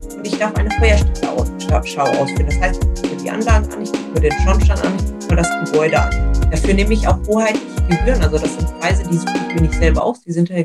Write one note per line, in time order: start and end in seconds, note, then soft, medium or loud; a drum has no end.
0.00 3.45 F#3 medium
0.00 7.06 C#4 medium
0.00 1.67 D#4 medium
0.00 3.45 A#4 medium
0.00 cabasa soft
0.10 cabasa medium
0.25 shaker medium
0.33 snare loud
0.56 kick loud
0.56 cabasa medium
0.70 0.94 G#5 medium
0.70 claves medium
0.70 shaker medium
0.78 0.99 C#2 medium
0.93 shaker soft
1.01 1.14 D#1 loud
1.01 kick loud
1.01 cabasa medium
1.15 shaker medium
1.23 snare loud
1.38 kick medium
1.38 shaker soft
1.46 cabasa medium
1.60 shaker medium
1.69 7.06 F4 medium
1.69 kick loud
1.83 cabasa soft
1.91 cabasa medium
2.05 2.68 G#5 medium
2.05 shaker medium
2.13 snare loud
2.28 claves medium
2.36 kick loud
2.36 cabasa medium
2.51 2.58 A#1 medium
2.51 claves medium
2.51 shaker medium
2.59 2.72 D#1 medium
2.73 shaker soft
2.81 2.95 D#1 loud
2.81 kick loud
2.81 cabasa medium
2.96 shaker medium
3.04 snare loud
3.19 shaker soft
3.27 cabasa medium
3.41 shaker medium
3.49 3.62 C#2 loud
3.49 7.06 G#3 medium
3.49 7.06 B4 medium
3.49 kick loud
3.64 cabasa soft
3.71 cabasa medium
3.86 shaker medium
3.94 snare loud
4.16 kick loud
4.16 cabasa medium
4.31 4.54 G#5 medium
4.31 claves medium
4.31 shaker medium
4.39 4.60 B1 medium
4.54 shaker soft
4.61 4.75 C#2 medium
4.61 kick loud
4.61 cabasa medium
4.76 shaker medium
4.84 snare loud
4.99 kick medium
4.99 shaker soft
5.06 cabasa medium
5.21 shaker medium
5.30 kick loud
5.43 5.49 F5 medium
5.43 cabasa soft
5.51 5.61 F5 medium
5.51 cabasa medium
5.66 shaker medium
5.74 snare loud
5.89 claves medium
5.96 6.61 F5 loud
5.96 kick loud
5.96 cabasa medium
6.11 6.19 G#1 medium
6.11 claves medium
6.11 shaker medium
6.19 6.41 G#1 medium
6.34 shaker soft
6.42 6.55 G#1 medium
6.42 kick loud
6.42 cabasa medium
6.56 7.08 G#1 loud
6.56 shaker medium
6.64 snare loud
6.79 shaker soft
6.87 cabasa medium
7.02 shaker medium
7.09 7.23 B1 loud
7.09 9.99 F#3 medium
7.09 9.99 B3 medium
7.09 9.99 D#4 medium
7.09 9.99 A#4 medium
7.09 kick loud
7.24 cabasa soft
7.32 cabasa medium
7.47 shaker medium
7.55 snare loud
7.77 kick loud
7.77 cabasa medium
7.91 8.15 G#5 medium
7.91 claves medium
7.91 shaker medium
8.00 8.21 F#1 medium
8.14 shaker soft
8.22 8.36 B1 loud
8.22 kick loud
8.22 cabasa medium
8.37 shaker medium
8.45 snare loud
8.59 kick medium
8.59 shaker soft
8.67 cabasa medium
8.82 shaker medium
8.90 kick loud
9.04 cabasa soft
9.12 cabasa medium
9.27 9.89 G#5 medium
9.27 shaker medium
9.35 snare medium
9.50 claves medium
9.58 kick medium
9.58 cabasa medium
9.72 9.80 F#1 medium
9.72 claves medium
9.72 shaker medium
9.81 9.94 B1 medium
9.95 shaker soft